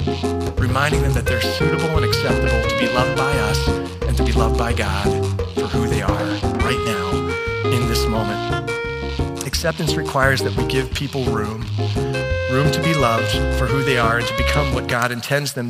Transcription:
Already playing: F2
0.06 C4 F4 G#4
0.23 C4 F4 G#4, short guiro
0.40 short guiro
0.46 low conga
0.57 G#2, cowbell, low conga, long guiro
0.69 low conga
0.91 C2 C4 F4 G#4, short guiro
1.04 low conga
1.09 short guiro
1.15 low conga
1.26 F2 C5, cowbell, long guiro
1.43 C4 F4 G#4
1.60 C4 F4 G#4 A#4, high conga, short guiro
1.79 short guiro
1.95 G#2 G#4, cowbell, low conga, long guiro
2.12 A#4, high conga
2.29 C2 C4 F4 G#4 C5, high conga, low timbale, short guiro
2.46 C5, short guiro
2.64 A#1 C#5, cowbell, low conga, long guiro
2.81 C#4 F4 A#4 C5
2.98 C#4 F4 A#4, high conga, short guiro
3.16 A#4, short guiro
3.32 C#2, cowbell, low conga, long guiro
3.49 high conga
3.67 F2 C#4 F4 A#4, high conga, short guiro
3.85 short guiro
4.01 C2, cowbell, long guiro
4.19 C4 E4 G4
4.35 C4 E4 G4, high conga, short guiro
4.54 short guiro
4.70 E2, cowbell, low conga, long guiro
4.87 high conga
5.04 G2 C4 E4 G4, high conga, short guiro
5.23 short guiro
5.39 F2, cowbell, long guiro
5.56 C4 F4 G#4
5.73 C4 F4 G#4, high conga, short guiro
5.91 high conga, short guiro
6.08 G#2, cowbell, high conga, high timbale, long guiro
6.19 high timbale
6.31 high timbale
6.42 G2 C4 F4 G4, low conga, low timbale, short guiro
6.55 low timbale
6.60 F2 G#4, low conga, short guiro
6.66 low timbale
6.76 F2, high conga, long guiro
7.12 C4 F4 G#4, high conga, short guiro
7.29 A#4, short guiro
7.46 G#2, high conga, long guiro
7.64 C4 F4 G#4
7.80 C2 C4 F4 G#4, high conga, short guiro
7.98 short guiro
8.15 A#1 F4, high conga, long guiro
8.50 C#4 F4 A#4, high conga, short guiro
8.68 A#4, short guiro
8.84 C#2, high conga, long guiro
9.02 C#4 F4 A#4
9.19 F2 C#4 F4 A#4, high conga, short guiro
9.37 short guiro
9.53 D#2, high conga, long guiro
9.87 D#4 G4 A#4, high conga, short guiro
10.05 short guiro
10.22 G2, high conga, long guiro
10.39 D#4 G4 A#4
10.57 A#1 D#4 G4 A#4, high conga, short guiro
10.74 short guiro
10.91 F2, high conga, long guiro
11.26 C4 F4 G#4, high conga, short guiro
11.44 short guiro
11.61 G#2, high conga, long guiro
11.78 C4 F4 G#4
11.95 C2 C4 F4 G#4, high conga, short guiro
12.13 C5, short guiro
12.30 F2, high conga, long guiro
12.64 C4 F4 G#4, high conga, short guiro
12.82 C#5, short guiro
12.99 G#2, high conga, long guiro
13.17 C4 F4 G#4 C5
13.33 C2 C4 F4 G#4, high conga, short guiro
13.51 short guiro
13.68 A#1 A#4, high conga, long guiro
14.03 C#4 F4 A#4, high conga, short guiro
14.20 C#5, short guiro
14.37 C#2, high conga, long guiro
14.55 C#4 F4 A#4
14.72 F2 C#4 F4 A#4, high conga, short guiro
14.89 short guiro

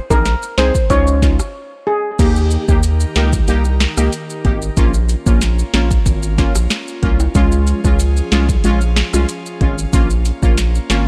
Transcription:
0.10 A#1 C4 D#4 G#4 A#4, kick, maracas
0.25 snare, closed hi-hat, maracas
0.43 maracas
0.58 C2 C4 D#4 G#4 C5, snare, closed hi-hat, maracas
0.75 kick, maracas
0.90 C#2 C#4 D#4 F4 C#5, kick, closed hi-hat, maracas
1.07 maracas
1.22 C#4 D#4 F4, kick, snare, closed hi-hat, maracas
1.39 cross-stick, maracas
1.87 G#4
2.19 D#2 D#3 A#3 D#4 G4 A#4, kick, closed hi-hat, crash, maracas
2.36 maracas
2.51 closed hi-hat, maracas
2.68 D#2 A#3 D#4 G4, kick, maracas
2.83 closed hi-hat, maracas
3.00 maracas
3.15 C#2 A#3 D#4 G4, snare, closed hi-hat, maracas
3.33 kick, maracas
3.48 C2 A#3 D#4 G4, closed hi-hat, maracas
3.65 maracas
3.80 snare, closed hi-hat, maracas
3.97 C#2 A#3 D#4 G4, cross-stick, maracas
4.13 closed hi-hat, maracas
4.30 maracas
4.45 G#1 A#3 D#4 G4, kick, closed hi-hat
4.62 maracas
4.77 A#1 A#3 C#4 F4, kick, closed hi-hat, maracas
4.94 maracas
5.09 closed hi-hat, maracas
5.26 A#1 A#3 C#4 F4, kick, maracas
5.41 snare, closed hi-hat, maracas
5.59 maracas
5.74 A#1 A#3 C#4 F4, snare, closed hi-hat, maracas
5.91 kick, maracas
6.06 G#1, kick, closed hi-hat, maracas
6.23 maracas
6.38 A#3 C#4 F4, kick, snare, closed hi-hat, maracas
6.55 A#1, cross-stick, maracas
6.70 snare, closed hi-hat, maracas
6.88 maracas
7.02 C2 A#3 C#4 F4, kick, closed hi-hat
7.20 high timbale, maracas
7.35 C#2 F3 G#3 C#4 F4 G#4, kick, closed hi-hat, maracas
7.52 maracas
7.67 closed hi-hat, maracas
7.84 C#2 G#3 C#4 F4, kick, maracas
7.99 closed hi-hat, maracas
8.17 maracas
8.32 C2 G#3 C#4 F4, snare, closed hi-hat, maracas
8.49 kick, maracas
8.64 A#1 G#3 C#4 F4, closed hi-hat, maracas
8.81 maracas
8.96 snare, closed hi-hat, maracas
9.13 C2 G#3 C#4 F4, cross-stick, maracas
9.29 closed hi-hat, maracas
9.46 maracas
9.61 G#1 G#3 C#4 F4, kick, closed hi-hat
9.78 maracas
9.93 A#1 A#3 C#4 F4, kick, closed hi-hat, maracas
10.10 maracas
10.25 closed hi-hat, maracas
10.42 A#1 A#3 C#4 F4, kick, maracas
10.57 snare, closed hi-hat, maracas
10.75 maracas
10.90 G#1 A#3 C#4 F4, snare, closed hi-hat, maracas

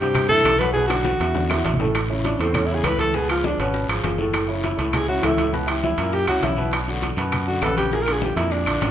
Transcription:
0.00 G2 C3 C4 G4 C5, high bongo, high timbale, short guiro
0.14 high bongo, high conga, low conga, high timbale, long guiro, claves
0.29 E3 E4 A4 E5, high conga, low conga
0.44 B1, high bongo, low bongo, high conga, high timbale, short guiro, claves
0.59 F#3 F#4 B4 F#5, high bongo, high conga, high timbale, short guiro
0.73 B2 B3 G#4 B4, high bongo, high conga, long guiro
0.87 D3 D4 F#4 D5, high bongo, high conga, high timbale, claves
1.04 high bongo, high conga, short guiro
1.20 E2 E3 E4 E5, low bongo, high conga, high timbale, short guiro
1.34 D3 D4 D5, low bongo, high conga, long guiro
1.50 E3 E4 E5, low bongo, high timbale, claves
1.54 high conga
1.65 A1, low bongo, high timbale, short guiro
1.74 low conga
1.80 A2 A3 A4, low bongo, short guiro
1.85 low conga
1.95 high bongo, high conga, high timbale, long guiro, claves
2.09 C#3 C#4 E4, high bongo, high conga
2.24 D4, high bongo, high conga, high timbale, short guiro
2.39 E2 A2 A3 C4 A4, high bongo, high timbale, short guiro
2.54 C#4, high bongo, high conga, low conga, high timbale, long guiro, claves
2.66 C#3 C#4 E4, high conga
2.75 G#4
2.83 C#2 A2 A3 A4 B4, high bongo, low bongo, high conga, high timbale, short guiro, claves
2.99 A4, high bongo, high conga, high timbale, short guiro
3.14 B2 B3 G#4 B4, high bongo, high conga, long guiro
3.29 F3 F4 G#4, high bongo, high conga, high timbale, claves
3.44 D4, high bongo, high conga, short guiro
3.58 G#1 B2 B3 C#4 B4, high bongo, high conga, high timbale, short guiro
3.74 high bongo, high conga, long guiro
3.88 G#1 F3 F4 G#4, high conga, high timbale, claves
4.03 F#1 F3 F4 G#4, high bongo, low bongo, high conga, high timbale, short guiro
4.18 A2 A3 A4, high bongo, high conga, short guiro
4.34 high bongo, high conga, high timbale, long guiro, claves
4.47 C#3 C#4 E4, high bongo, high conga
4.64 E4, high bongo, high conga, high timbale, short guiro
4.77 C#2 A2 A3 A4, high bongo, high timbale, short guiro
4.93 G#4, high bongo, high conga, low conga, high timbale, long guiro, claves
5.08 C#3 C#4 E4 F#4, high conga
5.22 C#2 A2 A3 E4 A4, high bongo, low bongo, high conga, high timbale, short guiro, claves
5.38 high bongo, high conga, high timbale, short guiro
5.53 B2 B3 B4, high bongo, high conga, long guiro
5.67 E3 E4 G4, high bongo, high conga, high timbale, claves
5.83 E4, high bongo, high conga, short guiro
5.97 F#2 A#2 A#3 A#4, high bongo, high conga, high timbale, short guiro
6.12 G4, high bongo, high conga, long guiro
6.27 C#2 C#3 C#4 E4 F#4, high conga, high timbale, claves
6.42 B1 C#3 C#4 E4, high bongo, low bongo, high conga, high timbale, short guiro
6.57 B2 B3 B4, high bongo, high conga, short guiro
6.71 high bongo, high conga, high timbale, long guiro, claves
6.88 D3 D4 F#4, high bongo, high conga
7.02 high bongo, high conga, high timbale, short guiro
7.16 F#2 B2 B3 B4, high bongo, high timbale, short guiro
7.32 high bongo, high conga, low conga, high timbale, long guiro, claves
7.47 D3 D4 F#4, high conga
7.61 A#1 C#3 B3 A4 B4, high bongo, low bongo, high conga, high timbale, low timbale, short guiro, claves
7.77 G4, high bongo, high conga, high timbale, short guiro
7.92 A#2 A#3 G#4 A#4, high bongo, high conga, long guiro
8.02 A#4
8.06 D3 D4 F4, high bongo, high conga, high timbale, claves
8.12 G#4
8.22 G4, high bongo, high conga, short guiro
8.36 F2 A#2 A#3 E4 A#4, high bongo, high conga, high timbale, short guiro
8.51 D4, high bongo, high conga, long guiro
8.66 A#1 D3 D4 F4, high conga, high timbale, claves
8.81 A1 D3 D4 F4, high bongo, low bongo, high conga, high timbale, short guiro

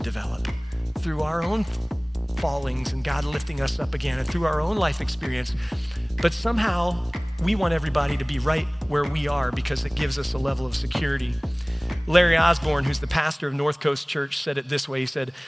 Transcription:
0.00 kick, cabasa
0.24 A#1, closed hi-hat
0.38 A#1, cabasa
0.48 kick, clap, cabasa
0.72 A#1, closed hi-hat
0.86 cabasa
0.96 kick, cabasa
1.19 A#1, kick, closed hi-hat
1.33 cabasa
1.43 kick, clap, cabasa
1.57 closed hi-hat
1.67 A#1, closed hi-hat
1.81 cabasa
1.91 kick, cabasa
2.15 A#1, closed hi-hat
2.29 A#1, cabasa
2.38 kick, clap, cabasa
2.62 A#1, closed hi-hat
2.76 cabasa
2.86 kick, cabasa
3.10 A#1, clap, closed hi-hat
3.24 closed hi-hat, cabasa
3.34 kick, clap, cabasa
3.48 closed hi-hat
3.58 A#1, closed hi-hat
3.71 cabasa
3.81 kick, cabasa
4.05 A#1, closed hi-hat
4.19 A#1, cabasa
4.29 kick, clap, cabasa
4.53 A#1, closed hi-hat
4.67 cabasa
4.77 kick, cabasa
5.00 A#1, kick, closed hi-hat
5.14 cabasa
5.24 kick, clap, cabasa
5.38 closed hi-hat
5.48 A#1, closed hi-hat
5.62 cabasa
5.72 kick, cabasa
5.96 A#1, closed hi-hat
6.09 A#1, cabasa
6.19 kick, clap, cabasa
6.43 A#1, closed hi-hat
6.57 cabasa
6.67 kick, cabasa
6.91 A#1, closed hi-hat
7.05 cabasa
7.15 kick, clap, cabasa
7.28 closed hi-hat
7.38 A#1, closed hi-hat
7.52 cabasa
7.62 kick, cabasa
7.86 A#1, closed hi-hat
8.00 A#1, cabasa
8.10 kick, clap, cabasa
8.34 A#1, closed hi-hat
8.48 cabasa
8.58 kick, cabasa
8.81 A#1, kick, closed hi-hat
8.95 cabasa
9.05 kick, clap, cabasa
9.19 closed hi-hat
9.29 A#1, closed hi-hat
9.43 cabasa
9.53 kick, cabasa
9.77 A#1, closed hi-hat
9.90 A#1, cabasa
10.00 kick, clap, cabasa
10.24 A#1, closed hi-hat
10.38 cabasa
10.48 kick, cabasa
10.72 A#1, closed hi-hat
10.86 cabasa
10.96 kick, clap, cabasa
11.09 closed hi-hat
11.19 A#1, closed hi-hat
11.33 cabasa
11.43 kick, cabasa
11.67 A#1, closed hi-hat, ride
11.81 A#1, cabasa
11.91 kick, clap, cabasa
12.15 A#1, closed hi-hat, ride
12.29 cabasa
12.38 kick, cabasa
12.62 A#1, kick, closed hi-hat, ride
12.76 cabasa
12.86 kick, clap, cabasa
13.00 closed hi-hat
13.10 A#1, closed hi-hat, ride

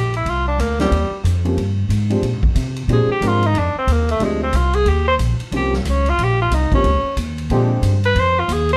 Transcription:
Already playing: A#1 G4
0.14 E4, ride
0.25 C2, kick, ride
0.29 F4
0.48 D4
0.58 D2 A#3, kick, hi-hat pedal, ride
0.79 F3 G3 A#3 C4 C#4 G4, snare, ride
0.91 D#2, kick, ride
1.11 muted upright bass stroke
1.24 F2, kick, hi-hat pedal, ride
1.45 F3 A#3 C4 C#4 G4, ride
1.57 G2, kick, ride
1.89 G#2, kick, hi-hat pedal, ride
2.10 F3 G#3 C4 D4 G4, ride
2.22 A#2, kick, ride
2.33 G#2
2.43 F2, kick
2.55 C3, kick, hi-hat pedal, ride
2.76 ride
2.88 A#2 F3 G#3 C4 D4 G4, kick, ride
2.93 G#4
3.07 muted upright bass stroke
3.12 G4
3.21 G#2 F3 G#3 C4 D4 A#4, kick, hi-hat pedal, ride
3.27 F4
3.43 D#4, ride
3.54 F2, kick, ride
3.59 D4
3.75 C4, muted upright bass stroke
3.87 D#2, kick, hi-hat pedal, ride
3.93 A#3
4.09 A3, ride
4.19 D2 F3 G#3 C4 D4 G4, kick, ride
4.24 G#3
4.44 C4
4.53 C2 F4, kick, hi-hat pedal, ride
4.73 G#4, ride
4.85 D#2 G4, kick, ride
5.08 C5
5.18 A#1, kick, hi-hat pedal, ride
5.40 muted upright bass stroke, ride
5.51 C2 F3 A#3 C4 C#4 G4, kick, ride
5.57 G4
5.73 A#3, snare
5.85 C#2, kick, hi-hat pedal, ride
5.90 C#4
6.06 F4, ride
6.18 A#1, kick, ride
6.24 G4
6.42 F4
6.51 C2 D#4, kick, hi-hat pedal, ride
6.72 F3 A#3 C4 C#4 G4, kick, ride
6.84 C#2, kick, ride
7.17 D#2, kick, hi-hat pedal, ride
7.38 ride
7.50 A#2 D3 F3 G#3 C4 D4 G4, kick, ride
7.82 G2, kick, hi-hat pedal, ride
8.04 B4, ride
8.15 F2, kick, ride
8.20 C5
8.39 F4
8.48 D#2, kick, hi-hat pedal, ride
8.53 G#4
8.69 C5, ride

